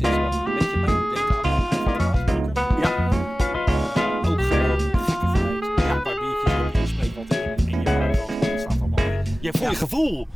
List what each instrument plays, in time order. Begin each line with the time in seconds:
0.03 fingered electric bass C#2, tine electric piano G#3 B3 D#4 F4, clean electric guitar F4 B4 D#5, tenor saxophone F4, closed hi-hat, muted conga, low conga
0.32 closed hi-hat, muted conga, high conga
0.47 tine electric piano G#3 B3 D#4 F4, tenor saxophone G4
0.60 muted fingered electric bass stroke, snare, closed hi-hat
0.75 fingered electric bass F2, high conga
0.87 tine electric piano G#3 B3 D#4 F4, tenor saxophone G#4, kick, snare, closed hi-hat, high conga
1.15 tenor saxophone G#4, closed hi-hat, muted conga, low conga
1.30 muted fingered electric bass stroke, kick, snare
1.44 fingered electric bass C#2, tine electric piano G#3 B3 D#4 F4, tenor saxophone F4, open hi-hat, muted conga
1.59 kick, snare
1.71 tine electric piano G#3 B3 D#4 F4, snare, closed hi-hat, high conga
1.86 clean electric guitar F4 B4 D#5, kick, snare
1.99 fingered electric bass F2, tenor saxophone C#4, snare, closed hi-hat, muted conga, high conga
2.14 fingered electric bass B1, tine electric piano D#4 F4, clean electric guitar F4 B4 F5, kick, snare
2.28 fingered electric bass C#2, tine electric piano G#3 B3 D#4 F4, kick, closed hi-hat, muted conga, low conga
2.56 tenor saxophone B3, tine electric piano D#4 F4, closed hi-hat, high conga
2.71 tine electric piano G#3 B3 D#4 F4, kick
2.83 clean electric guitar F4 B4 D#5, muted fingered electric bass stroke, snare, closed hi-hat
2.98 fingered electric bass F2, high conga
3.11 tine electric piano G#3 B3 D#4 F4, tenor saxophone C#4, kick, snare, closed hi-hat, muted conga, high conga
3.39 clean electric guitar F4 B4 F5, kick, closed hi-hat, low conga
3.54 tenor saxophone F4, clean electric guitar F4 B4 D#5, muted fingered electric bass stroke
3.67 fingered electric bass C#2, tine electric piano G#3 B3 D#4 F4, tenor saxophone C#4, kick, open hi-hat, muted conga
3.84 snare
3.95 tine electric piano G#3 B3 D#4 G#4, clean electric guitar F4 B4 D#5, tenor saxophone F4, snare, closed hi-hat, high conga
4.22 fingered electric bass F2, tenor saxophone G#4, snare, closed hi-hat, high conga
4.38 fingered electric bass B1, tine electric piano D#4 F4, tenor saxophone G4
4.51 fingered electric bass C#2, tine electric piano G#3 B3 D#4 F4, clean electric guitar F4 B4 D#5, closed hi-hat, muted conga, low conga
4.79 tine electric piano D#4 F4, closed hi-hat, high conga
4.94 tine electric piano G#3 B3 D#4 F4, tenor saxophone F4, kick
5.08 muted fingered electric bass stroke, snare, closed hi-hat
5.22 fingered electric bass F2, high conga
5.34 tine electric piano G#3 B3 D#4 F4, tenor saxophone G4, kick, snare, closed hi-hat, high conga
5.62 tenor saxophone G#4
5.77 fingered electric bass C#2, horn section G#3 F4 B4, tine electric piano G#3 B3 D#4 F4, clean electric guitar F4 B4 D#5, kick, snare, crash
5.90 tenor saxophone B4
6.05 tenor saxophone G4
6.18 tenor saxophone G#4
6.46 fingered electric bass C#2, horn section G#3 F4 B4, tine electric piano G#3 B3 D#4 F4, clean electric guitar F4 B4 D#5, kick, snare, crash
6.74 fingered electric bass A1, tine electric piano G#3 B3 C#4 E4, kick, crash, muted conga, low conga
6.90 tine electric piano E4
7.03 kick, closed hi-hat, high conga
7.31 clean electric guitar G#4 C#5 E5, snare, closed hi-hat, muted conga
7.46 muted fingered electric bass stroke, high conga
7.58 fingered electric bass E2, kick, snare, closed hi-hat, muted conga, high conga
7.73 tine electric piano G#3 B3 C#4 E4
7.86 fingered electric bass C#2, tine electric piano G#3 B3 C#4 E4, clean electric guitar G#4 C#5 F#5, closed hi-hat, muted conga, low conga
8.01 clean electric guitar G#4 C#5 E5
8.14 kick, open hi-hat
8.29 tine electric piano G#3 B3 C#4 E4, snare
8.42 clean electric guitar G#4 C#5 E5, snare, closed hi-hat, muted conga, high conga
8.70 fingered electric bass B1, tine electric piano C#4 E4, snare, closed hi-hat, muted conga, high conga
8.85 fingered electric bass E1
8.97 fingered electric bass F#1, tine electric piano G#3 A#3 C#4 E4, clean electric guitar G#4 A#4 E5, kick, closed hi-hat, muted conga, low conga
9.13 tine electric piano C#4 E4
9.26 closed hi-hat, muted conga, high conga
9.54 snare, closed hi-hat, muted conga
9.69 muted fingered electric bass stroke, high conga